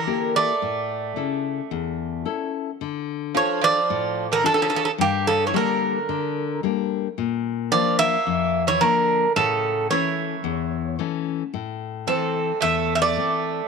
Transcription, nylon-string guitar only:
0, 0, Header, 1, 2, 480
1, 0, Start_track
1, 0, Key_signature, -1, "minor"
1, 0, Tempo, 545455
1, 546, Time_signature, 4, 2, 24, 8
1, 12030, End_track
2, 0, Start_track
2, 0, Title_t, "Nylon-string guitar"
2, 0, Program_c, 0, 24
2, 60, Note_on_c, 0, 58, 47
2, 65, Note_on_c, 0, 67, 53
2, 66, Note_on_c, 0, 64, 45
2, 447, Note_off_c, 0, 58, 0
2, 448, Note_off_c, 0, 64, 0
2, 450, Note_off_c, 0, 67, 0
2, 547, Note_on_c, 0, 45, 65
2, 1013, Note_off_c, 0, 45, 0
2, 1021, Note_on_c, 0, 49, 49
2, 1025, Note_on_c, 0, 64, 45
2, 1028, Note_on_c, 0, 69, 52
2, 1408, Note_off_c, 0, 49, 0
2, 1410, Note_off_c, 0, 64, 0
2, 1412, Note_off_c, 0, 69, 0
2, 1506, Note_on_c, 0, 40, 63
2, 1973, Note_off_c, 0, 40, 0
2, 1983, Note_on_c, 0, 61, 47
2, 1984, Note_on_c, 0, 64, 44
2, 1987, Note_on_c, 0, 69, 55
2, 2370, Note_off_c, 0, 61, 0
2, 2370, Note_off_c, 0, 64, 0
2, 2371, Note_off_c, 0, 69, 0
2, 2473, Note_on_c, 0, 50, 67
2, 2937, Note_off_c, 0, 50, 0
2, 2946, Note_on_c, 0, 62, 52
2, 2949, Note_on_c, 0, 65, 48
2, 2952, Note_on_c, 0, 69, 56
2, 3332, Note_off_c, 0, 62, 0
2, 3332, Note_off_c, 0, 65, 0
2, 3335, Note_off_c, 0, 69, 0
2, 3433, Note_on_c, 0, 45, 72
2, 3897, Note_off_c, 0, 45, 0
2, 3905, Note_on_c, 0, 62, 54
2, 3909, Note_on_c, 0, 65, 48
2, 3915, Note_on_c, 0, 69, 60
2, 4291, Note_off_c, 0, 62, 0
2, 4293, Note_off_c, 0, 65, 0
2, 4295, Note_off_c, 0, 69, 0
2, 4385, Note_on_c, 0, 43, 74
2, 4852, Note_off_c, 0, 43, 0
2, 4869, Note_on_c, 0, 55, 55
2, 4874, Note_on_c, 0, 58, 49
2, 4878, Note_on_c, 0, 62, 58
2, 5252, Note_off_c, 0, 55, 0
2, 5256, Note_off_c, 0, 58, 0
2, 5257, Note_off_c, 0, 62, 0
2, 5358, Note_on_c, 0, 50, 69
2, 5819, Note_off_c, 0, 50, 0
2, 5836, Note_on_c, 0, 55, 52
2, 5841, Note_on_c, 0, 58, 51
2, 5847, Note_on_c, 0, 62, 58
2, 6216, Note_off_c, 0, 55, 0
2, 6221, Note_off_c, 0, 58, 0
2, 6222, Note_off_c, 0, 62, 0
2, 6317, Note_on_c, 0, 46, 68
2, 6778, Note_off_c, 0, 46, 0
2, 6791, Note_on_c, 0, 53, 52
2, 6795, Note_on_c, 0, 58, 47
2, 6797, Note_on_c, 0, 62, 60
2, 7174, Note_off_c, 0, 53, 0
2, 7175, Note_off_c, 0, 58, 0
2, 7176, Note_off_c, 0, 62, 0
2, 7275, Note_on_c, 0, 41, 72
2, 7737, Note_off_c, 0, 41, 0
2, 7754, Note_on_c, 0, 53, 53
2, 7755, Note_on_c, 0, 58, 50
2, 7761, Note_on_c, 0, 62, 58
2, 8135, Note_off_c, 0, 58, 0
2, 8136, Note_off_c, 0, 53, 0
2, 8139, Note_off_c, 0, 62, 0
2, 8240, Note_on_c, 0, 45, 69
2, 8699, Note_off_c, 0, 45, 0
2, 8714, Note_on_c, 0, 52, 51
2, 8719, Note_on_c, 0, 57, 49
2, 8722, Note_on_c, 0, 61, 52
2, 9095, Note_off_c, 0, 52, 0
2, 9098, Note_off_c, 0, 57, 0
2, 9098, Note_off_c, 0, 61, 0
2, 9186, Note_on_c, 0, 40, 69
2, 9652, Note_off_c, 0, 40, 0
2, 9669, Note_on_c, 0, 52, 54
2, 9673, Note_on_c, 0, 57, 48
2, 9676, Note_on_c, 0, 61, 58
2, 10052, Note_off_c, 0, 52, 0
2, 10055, Note_off_c, 0, 57, 0
2, 10055, Note_off_c, 0, 61, 0
2, 10151, Note_on_c, 0, 45, 67
2, 10614, Note_off_c, 0, 45, 0
2, 10621, Note_on_c, 0, 52, 51
2, 10626, Note_on_c, 0, 57, 44
2, 10630, Note_on_c, 0, 60, 54
2, 11008, Note_off_c, 0, 52, 0
2, 11008, Note_off_c, 0, 57, 0
2, 11012, Note_off_c, 0, 60, 0
2, 11108, Note_on_c, 0, 40, 69
2, 11572, Note_off_c, 0, 40, 0
2, 11588, Note_on_c, 0, 52, 53
2, 11591, Note_on_c, 0, 57, 47
2, 11597, Note_on_c, 0, 60, 58
2, 11970, Note_off_c, 0, 52, 0
2, 11973, Note_off_c, 0, 57, 0
2, 11974, Note_off_c, 0, 60, 0
2, 12030, End_track
0, 0, End_of_file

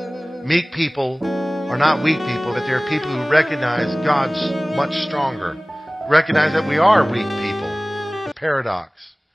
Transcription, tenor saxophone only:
0, 0, Header, 1, 2, 480
1, 0, Start_track
1, 0, Tempo, 638298
1, 914, Time_signature, 4, 2, 24, 8
1, 6256, End_track
2, 0, Start_track
2, 0, Title_t, "Tenor saxophone"
2, 0, Program_c, 0, 66
2, 0, Note_on_c, 0, 59, 94
2, 439, Note_off_c, 0, 59, 0
2, 931, Note_on_c, 0, 61, 89
2, 1312, Note_on_c, 0, 62, 81
2, 1324, Note_off_c, 0, 61, 0
2, 1550, Note_on_c, 0, 66, 84
2, 1561, Note_off_c, 0, 62, 0
2, 1641, Note_off_c, 0, 66, 0
2, 1650, Note_on_c, 0, 66, 88
2, 1887, Note_on_c, 0, 68, 99
2, 1898, Note_off_c, 0, 66, 0
2, 2267, Note_on_c, 0, 66, 86
2, 2278, Note_off_c, 0, 68, 0
2, 2370, Note_on_c, 0, 62, 86
2, 2381, Note_off_c, 0, 66, 0
2, 2509, Note_on_c, 0, 64, 80
2, 2520, Note_off_c, 0, 62, 0
2, 2612, Note_on_c, 0, 62, 81
2, 2624, Note_off_c, 0, 64, 0
2, 2843, Note_off_c, 0, 62, 0
2, 2848, Note_on_c, 0, 63, 90
2, 4251, Note_off_c, 0, 63, 0
2, 4769, Note_on_c, 0, 60, 94
2, 5152, Note_on_c, 0, 63, 88
2, 5163, Note_off_c, 0, 60, 0
2, 5355, Note_on_c, 0, 66, 69
2, 5366, Note_off_c, 0, 63, 0
2, 5388, Note_on_c, 0, 67, 90
2, 5399, Note_off_c, 0, 66, 0
2, 5480, Note_off_c, 0, 67, 0
2, 5488, Note_on_c, 0, 67, 90
2, 5730, Note_on_c, 0, 68, 98
2, 5741, Note_off_c, 0, 67, 0
2, 6111, Note_on_c, 0, 67, 89
2, 6122, Note_off_c, 0, 68, 0
2, 6214, Note_on_c, 0, 62, 94
2, 6225, Note_off_c, 0, 67, 0
2, 6256, Note_off_c, 0, 62, 0
2, 6256, End_track
0, 0, End_of_file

